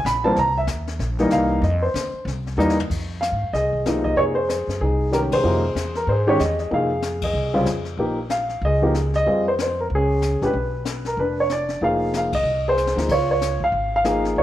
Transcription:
0.05 A#1 B5, snare, hi-hat pedal
0.24 E3 G3 A#3 C4 A5
0.36 C2 A#5, brush sweep, snare
0.58 E5
0.67 D#2, snare, hi-hat pedal
0.87 snare
0.99 A#1, brush sweep, snare
1.19 E3 G3 A#3 D#4, snare
1.30 C2 F5, snare, hi-hat pedal
1.62 F2 D#5, brush sweep, snare
1.82 C5
1.94 D#2, snare, hi-hat pedal
2.14 muted upright bass stroke
2.25 C2, brush sweep, snare
2.47 snare
2.57 E2 E3 G3 A#3 D#4, hi-hat pedal
2.70 snare
2.80 floor tom
2.90 F2, brush sweep, kick, crash
3.21 F5, snare, hi-hat pedal
3.32 G#2
3.43 F#2
3.53 C2 G#4 D#5, brush sweep, snare
3.73 kick
3.86 C3 F3 A#3 D#4, snare, hi-hat pedal
4.04 D#5, kick
4.16 F2 G#4 C#5, brush sweep
4.35 C5
4.49 C5, snare, hi-hat pedal
4.68 F#2, snare
4.81 C2 D#4 G#4, brush sweep
5.11 D#3 G#3 C#4 G4 A#4, snare, hi-hat pedal
5.32 G#4 C5, kick, ride
5.43 F2 C3 F3 A#3 D#4, brush sweep
5.75 E2, snare, hi-hat pedal
5.95 A#4, snare
6.07 G#2 C5, brush sweep
6.12 G#4
6.27 D#3 G#3 C#4 G4 C#5
6.39 E2 D#5, snare, hi-hat pedal
6.59 D#5, snare
6.71 F2 C3 F3 A#3 D#4 F5, brush sweep
6.76 G#4
7.02 snare, hi-hat pedal
7.22 G#4 D#5, kick, ride
7.34 C2, brush sweep
7.54 C#3 G3 C4 F4
7.65 F2, snare, hi-hat pedal
7.85 snare
7.97 A#1 F3 A#3 D#4 G4, brush sweep
8.30 F5, snare, hi-hat pedal
8.49 snare
8.62 C#2 D#5, brush sweep
8.66 G#4
8.82 F3 A#3 D#4 G4
8.94 snare, hi-hat pedal
9.14 D#5, snare
9.26 F2 G3 C4 F4 G#4, brush sweep
9.48 C5
9.59 C5, snare, hi-hat pedal
9.81 A#4
9.90 C#2, brush sweep
9.95 C#4 G#4
10.22 snare, hi-hat pedal
10.42 A#1 G#3 C#4 D4 G4 B4, snare
10.53 B1, brush sweep
10.85 snare, hi-hat pedal
11.05 A#4, snare
11.17 F1 D4 B4, brush sweep
11.40 C#5
11.50 D5, snare, hi-hat pedal
11.69 snare
11.81 F1 F3 A#3 D#4 G#4 F5, brush sweep
12.14 F5, snare, hi-hat pedal
12.33 D#5, kick, ride
12.43 C2, brush sweep
12.68 G#4 C5
12.77 snare, hi-hat pedal
12.87 snare
12.96 D2 F3 A#3 D#4 G#4, snare
13.09 C#2 F4 C#5, brush sweep, kick, crash
13.31 C#5
13.41 snare, hi-hat pedal
13.60 G#2 F5, kick
13.72 G#1, brush sweep
13.96 F5
14.04 F3 A#3 D#4 G#4, snare, hi-hat pedal
14.25 snare
14.36 C#2 F4 C#5, brush sweep

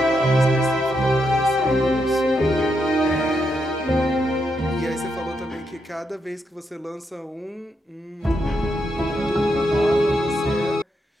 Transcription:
Already playing: E4 G4 C5 E5 G5 E6 G6
0.20 C2 G4 C5 G5
0.56 G4 C5 G5
0.93 C2 G4 C5 G5
1.29 G4 C5 G5
1.66 C2 C4 G4 C5 G5
2.02 G4 C5 G5
2.39 D#2 D#4 F4 G#4 A#4 D#5 G5
2.76 F4 A#4 G5
3.12 D#2 F4 A#4 G5
3.49 F4 A#4 G5
3.85 D#2 C4 F4 A#4 C5 G5
4.22 F4 A#4 G5
4.59 D#2 A#3 F4 A#4 G5
4.95 F4 A#4 G5
8.24 C#2 E3 E4 G#4 G#5 C#6 E6, impact
8.43 C#2 C#4
8.61 C#2 G#3
8.98 C#2 E4 D#6
9.17 C#2 C#4
9.35 C#2 G#3 E6
9.53 C#2 C#4
9.72 C#2 E4
9.90 C#2 C#4
10.08 C#2 G#3
10.27 C#2 C#4
10.44 C#2 E4

